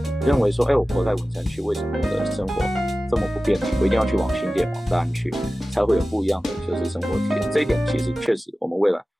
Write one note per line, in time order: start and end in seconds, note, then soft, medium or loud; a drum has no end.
0.00 0.30 D#2 medium
0.04 0.20 C#4 medium
0.04 0.46 C#5 medium
0.04 closed hi-hat soft
0.21 0.31 G3 medium
0.21 0.32 A#3 medium
0.21 0.32 C#4 medium
0.21 0.32 F4 medium
0.21 open hi-hat soft
0.33 0.87 A#1 medium
0.33 kick soft
0.33 open hi-hat soft
0.61 closed hi-hat soft
0.89 1.43 A#1 medium
0.89 1.05 G#3 medium
0.89 1.05 C4 soft
0.89 1.05 C#4 soft
0.89 1.05 F4 medium
0.89 kick soft
0.89 open hi-hat soft
1.17 closed hi-hat soft
1.35 open hi-hat soft
1.46 2.00 D#2 medium
1.46 kick soft
1.46 open hi-hat soft
1.75 2.03 G3 medium
1.75 2.04 A#3 medium
1.75 2.04 C#4 medium
1.75 2.04 F4 medium
1.75 closed hi-hat medium
1.93 2.03 C4 medium
1.93 2.05 C5 medium
2.03 2.38 G#1 medium
2.03 2.19 D#4 medium
2.03 2.30 D#5 medium
2.03 kick soft
2.03 open hi-hat soft
2.18 2.29 F#3 medium
2.18 2.30 A#3 medium
2.18 2.30 C4 medium
2.18 2.30 D#4 medium
2.31 closed hi-hat soft
2.41 2.50 C2 medium
2.48 2.59 D#2 medium
2.48 2.59 G#4 medium
2.48 2.60 G#5 medium
2.48 open hi-hat soft
2.59 3.13 C2 medium
2.59 2.76 F#4 medium
2.59 2.76 F#5 loud
2.59 kick soft
2.59 open hi-hat soft
2.75 3.03 F4 medium
2.75 3.02 F5 loud
2.88 closed hi-hat soft
3.16 3.58 A1 medium
3.16 3.43 D#4 medium
3.16 3.43 D#5 medium
3.16 kick soft
3.16 open hi-hat soft
3.44 3.51 D4 medium
3.44 3.50 D5 medium
3.44 closed hi-hat soft
3.54 snare soft
3.61 3.99 F#3 medium
3.61 4.00 B3 medium
3.61 3.88 C4 medium
3.61 4.00 D#4 medium
3.61 3.88 C5 medium
3.61 muted upright bass stroke soft
3.61 snare soft
3.61 open hi-hat soft
3.72 4.27 C2 medium
3.72 kick soft
3.72 open hi-hat soft
3.91 4.02 C4 medium
3.91 4.17 C5 medium
4.01 4.30 F#3 medium
4.01 4.30 B3 medium
4.01 4.31 C4 medium
4.01 4.31 D#4 medium
4.01 closed hi-hat soft
4.18 open hi-hat soft
4.29 4.56 D#2 medium
4.29 4.47 D#4 medium
4.29 4.47 D#5 medium
4.29 kick soft
4.29 open hi-hat soft
4.46 4.59 C#4 medium
4.46 4.58 C#5 medium
4.57 4.85 A#2 medium
4.57 5.01 F4 medium
4.57 5.00 F5 medium
4.57 closed hi-hat soft
4.74 open hi-hat soft
4.87 5.29 A#1 medium
4.87 kick soft
4.87 open hi-hat soft
5.15 closed hi-hat medium
5.32 5.42 G3 medium
5.32 5.43 A#3 medium
5.32 5.43 C4 medium
5.32 5.43 E4 medium
5.32 muted upright bass stroke soft
5.32 snare soft
5.32 open hi-hat soft
5.43 5.97 C2 medium
5.43 kick soft
5.43 open hi-hat soft
5.60 snare soft
5.72 closed hi-hat soft
5.89 5.99 G3 medium
5.89 5.99 A#3 medium
5.89 6.00 C4 medium
5.89 6.00 E4 medium
5.89 open hi-hat soft
6.00 6.42 E2 medium
6.00 kick soft
6.00 open hi-hat soft
6.28 closed hi-hat medium
6.45 6.56 E2 medium
6.45 6.71 G#3 medium
6.45 6.84 G#4 medium
6.45 snare medium
6.45 ride medium
6.57 7.11 F2 medium
6.72 6.83 G3 medium
6.72 6.83 G#3 medium
6.72 6.84 C4 medium
6.72 6.84 D#4 medium
6.85 closed hi-hat soft
7.02 7.30 C4 medium
7.02 7.32 C5 medium
7.02 open hi-hat soft
7.12 7.39 G#2 medium
7.12 kick soft
7.12 open hi-hat soft
7.31 7.40 D#4 medium
7.31 7.57 D#5 loud
7.40 7.68 A1 medium
7.40 7.69 G3 medium
7.40 7.69 G#3 medium
7.40 7.70 C4 medium
7.40 7.70 D#4 medium
7.40 closed hi-hat medium
7.58 open hi-hat soft
7.69 8.11 A#1 medium
7.69 7.86 D4 medium
7.69 7.87 D5 medium
7.69 kick soft
7.69 open hi-hat soft
7.88 8.15 C4 medium
7.88 8.14 C5 medium
7.99 closed hi-hat soft
8.16 8.26 A#3 medium
8.16 8.26 A#4 medium
8.16 muted upright bass stroke soft
8.16 open hi-hat soft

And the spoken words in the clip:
认为说，哎，我活在文山区，为什么我的生活这么不便利？我一定要去往新店、往大安区，才会有不一样的就是生活体验。这一点其实确实我们未来